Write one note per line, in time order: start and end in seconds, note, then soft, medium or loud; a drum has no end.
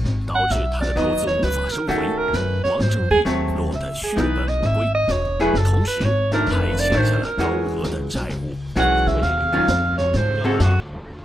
0.04 0.49 G#1 medium
0.04 brush sweep soft
0.04 snare soft
0.35 0.53 F#5 loud
0.50 0.95 B1 medium
0.50 0.80 E5 loud
0.50 snare medium
0.50 hi-hat pedal medium
0.81 0.99 D5 loud
0.81 snare soft
0.95 1.40 D#2 medium
0.95 1.66 F#3 soft
0.95 1.66 B3 medium
0.95 1.67 D#4 medium
0.95 1.26 D#5 loud
0.95 brush sweep medium
0.95 snare medium
1.27 1.45 C#5 loud
1.27 snare soft
1.42 1.71 C#2 medium
1.42 1.73 B4 loud
1.42 snare medium
1.42 hi-hat pedal soft
1.72 1.90 A#4 medium
1.72 muted upright bass stroke soft
1.72 snare soft
1.88 2.32 D#2 medium
1.88 2.58 D#3 medium
1.88 2.59 A3 medium
1.88 2.59 C#4 medium
1.88 2.59 F#4 medium
1.88 2.20 A4 medium
1.88 brush sweep medium
1.88 snare medium
2.18 2.37 A#4 loud
2.33 2.62 F#2 medium
2.33 2.63 B4 medium
2.33 snare medium
2.33 hi-hat pedal medium
2.64 2.83 C#5 loud
2.64 muted upright bass stroke soft
2.64 snare soft
2.79 2.95 G#2 medium
2.79 3.10 C5 medium
2.79 brush sweep soft
2.79 snare medium
2.95 3.10 F#2 medium
3.10 3.25 D#2 medium
3.10 3.20 G#4 loud
3.25 3.70 D#2 medium
3.25 3.71 F#3 medium
3.25 3.72 A3 medium
3.25 3.72 C4 medium
3.25 snare medium
3.25 hi-hat pedal medium
3.71 4.00 C#2 medium
3.71 brush sweep medium
3.71 snare soft
3.75 4.02 E5 medium
4.01 4.22 G#4 medium
4.01 muted upright bass stroke soft
4.16 4.62 B1 loud
4.16 4.44 E3 medium
4.16 4.45 B3 medium
4.16 4.45 D#4 medium
4.16 snare medium
4.16 hi-hat pedal medium
4.20 4.50 B4 loud
4.48 4.67 D#5 loud
4.48 snare soft
4.62 5.07 G#1 loud
4.62 4.94 E5 loud
4.62 brush sweep medium
4.62 snare medium
4.95 5.13 D#5 loud
5.08 5.53 E1 medium
5.08 5.44 C#5 loud
5.08 snare medium
5.08 hi-hat pedal medium
5.39 5.54 F#3 medium
5.39 5.54 A3 medium
5.39 5.54 E4 medium
5.39 5.54 G#4 medium
5.39 5.59 B4 medium
5.39 snare soft
5.54 5.83 F#1 medium
5.54 brush sweep medium
5.54 snare medium
5.58 5.87 A4 medium
5.85 6.06 B4 loud
5.85 muted upright bass stroke soft
6.00 6.45 G#1 loud
6.00 snare medium
6.00 hi-hat pedal medium
6.04 6.33 C#5 loud
6.32 6.90 D#3 medium
6.32 6.90 A3 medium
6.32 6.90 D4 medium
6.32 6.53 A#4 loud
6.32 snare medium
6.46 6.91 F1 medium
6.46 brush sweep medium
6.46 snare medium
6.51 6.81 B4 loud
6.79 6.99 D5 loud
6.91 7.20 A1 medium
6.91 7.21 D#3 medium
6.91 7.21 A3 medium
6.91 7.21 D4 medium
6.91 snare medium
6.91 hi-hat pedal medium
6.98 7.24 C5 loud
7.23 7.67 A#4 medium
7.23 muted upright bass stroke soft
7.23 snare soft
7.37 7.82 E2 medium
7.37 8.09 E3 medium
7.37 8.09 G#3 medium
7.37 8.09 C#4 medium
7.37 8.09 F#4 medium
7.37 brush sweep soft
7.37 snare medium
7.84 7.99 D#2 medium
7.84 snare medium
7.84 hi-hat pedal medium
7.99 8.13 C#2 medium
8.14 8.28 B1 medium
8.14 snare medium
8.29 8.74 C#2 medium
8.29 brush sweep medium
8.29 snare medium
8.76 9.20 B1 loud
8.76 9.22 E3 medium
8.76 9.22 G#3 medium
8.76 9.22 C#4 medium
8.76 9.22 F#4 medium
8.76 9.09 F#5 loud
8.76 snare medium
8.76 hi-hat pedal medium
9.07 9.24 E5 loud
9.07 kick medium
9.07 snare soft
9.22 9.66 D#2 medium
9.22 9.97 F5 loud
9.22 brush sweep medium
9.22 snare medium
9.53 9.66 D#3 medium
9.53 9.67 F#3 medium
9.53 9.66 C#4 medium
9.53 9.67 F4 medium
9.68 10.12 F2 loud
9.68 snare medium
9.68 hi-hat pedal medium
9.98 10.17 C#5 loud
9.98 snare soft
10.13 10.58 G#2 loud
10.13 10.45 C5 loud
10.13 brush sweep medium
10.13 snare medium
10.44 10.58 G#3 medium
10.44 10.58 C4 medium
10.44 10.61 D#4 medium
10.44 10.58 F#4 medium
10.44 10.58 A4 medium
10.60 10.80 F#2 loud
10.60 10.80 F#4 loud
10.60 snare medium
10.60 hi-hat pedal medium